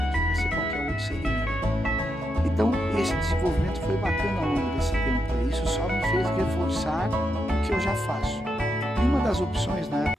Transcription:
0.00 E3 G#3 D4 E4 F#5
0.14 E1 E2 B2 E3 G#3 D4 E4 B5
0.38 E3 G#3 D4 E4 F#5
0.51 B1 E2 B2 E3 G#3 D4 E4 E5
0.73 E3 G#3 D4 E4 F#5
0.88 G#1 E3 G#3 D4 E4 E5
1.11 E1 E3 G#3 D4 E4 C#5
1.25 G#1 E2 B2 E3 G#3 D4 E4 E5
1.47 G#3 D4 E4 C#5
1.51 E3
1.62 A1 A2 E3 A3 C#4 E4 C#5 E5 A5
1.84 A1 A3 C#4 E4 C#5 E5 A5
1.98 C#2 A2 E3 A3 C#4 E4 C#5 E5 A5
2.21 A3 C#4 E4 C#5 E5 A5
2.35 E2 E3 A3 C#4 E4 C#5 E5 A5
2.58 A3 C#4 E4 C#5 E5 B5
2.72 F#1 A2 E3 A3 C#4 E4 A4 C#5 E5 A5
2.94 A3 C#4 E4 F#4 C#5 E5 A5
3.08 E1 E2 B2 E3 G#3 D4 E4 B4 E5 G#5
3.30 E3 G#3 D4 E4 B4 E5 G#5
3.44 B1 E2 B2 E3 G#3 D4 E4 B4 E5 G#5
3.68 E3 G#3 D4 E4 B4 E5 G#5
3.82 G#1 E3 G#3 D4 E4 B4 E5 G#5
4.04 E1 E3 G#3 D4 E4 B4 E5 G#5
4.18 G#1 E2 B2 E3 G#3 D4 E4 B4 E5 G#5
4.40 E3 G#3 D4 E4 F#4 B4 E5 G#5
4.55 E1 E2 B2 E3 G#3 D4 E4 B4 E5 G#5
4.77 E1 E3 G#3 D4 E4 B4 E5 G#5
4.91 G#1 E2 B2 E3 G#3 D4 E4 B4 E5 G#5
5.14 E3 G#3 D4 E4 B4 E5 G#5
5.28 B1 E3 G#3 D4 E4 B4 E5 G#5
5.50 E3 G#3 D4 E4 B4 E5 G#5
5.65 G#1 E2 B2 E3 G#3 D4 E4 B4 E5 G#5
5.87 G#3 D4 E4 B4 E5 F#5 B5
5.92 E3
6.02 A1 A2 E3 A3 C#4 E4 C#5 E5 A5 B5
6.16 F#5
6.24 A3 C#4 E4 C#5 E5 A5
6.39 E2 A2 E3 A3 C#4 E4 C#5 E5 A5
6.61 A3 C#4 E4 C#5 E5 B5
6.75 C#2 E3 A3 C#4 E4 C#5 E5 A5
6.98 A1 A3 C#4 E4 C#5 E5 A5
7.11 E2 A2 E3 A3 C#4 E4 C#5 E5 B5
7.33 A3 C#4 E4 C#5 E5 G#5
7.48 D2 D3 A3 D4 F#4 A4 D5 F#5 A5
7.72 F#2 A3 D4 F#4 C5 D5 F#5 A5
7.85 A2 D3 A3 D4 F#4 D5 F#5 A5
8.08 A3 D4 F#4 D5 F#5 A5
8.21 B2 D3 A3 D4 F#4 D5 F#5 A5
8.44 A3 D4 F#4 A4 D5 F#5 A5
8.58 A2 D3 A3 D4 E4 F#4 D5 F#5 A5
8.82 A3 D4 F#4 A4 D5 F#5 A5
8.95 D2 D3 A3 D4 F#4 D5 F#5 A5
9.18 A3 D4 F#4 D5 F#5 A5
9.32 F#2 D3 A3 D4 F#4 D5 F#5 B5
9.54 A2 A3 D4 F#4 D5 F#5 A5
9.69 B2 D3 A3 D4 F#4 D5 F#5 A5
9.91 A3 D4 F#4 D5 F#5 A5
10.06 F#2 D3 A3 D4 F#4 D5 F#5 A5

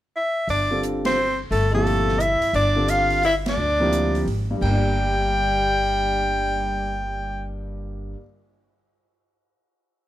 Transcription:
0.16 E5
0.47 G1 D4 D5, open hi-hat
0.70 D3 G3 C4 F4 A4
0.83 closed hi-hat
1.05 C4 C5, snare, ride
1.51 G1 A3 A4, open hi-hat
1.71 A#2 C3 F3 A3 E4 G4 A4
1.87 open hi-hat
2.08 snare
2.20 E4 E5, closed hi-hat
2.42 muted upright bass stroke, open hi-hat
2.53 G1 D4 D5, open hi-hat
2.75 D3 G3 C4 F4 A4
2.88 F4 F5, closed hi-hat
3.10 open hi-hat
3.23 E4 E5, open hi-hat
3.46 D4 D5, snare, ride
3.57 D2
3.80 C3 F3 A#3 E4 G4
3.93 closed hi-hat
4.15 open hi-hat
4.26 G#1, open hi-hat
4.51 G2
4.57 G3
4.61 G1 G3 A#3 G5, kick, crash
4.70 D4
4.75 D5
4.84 cymbal swell

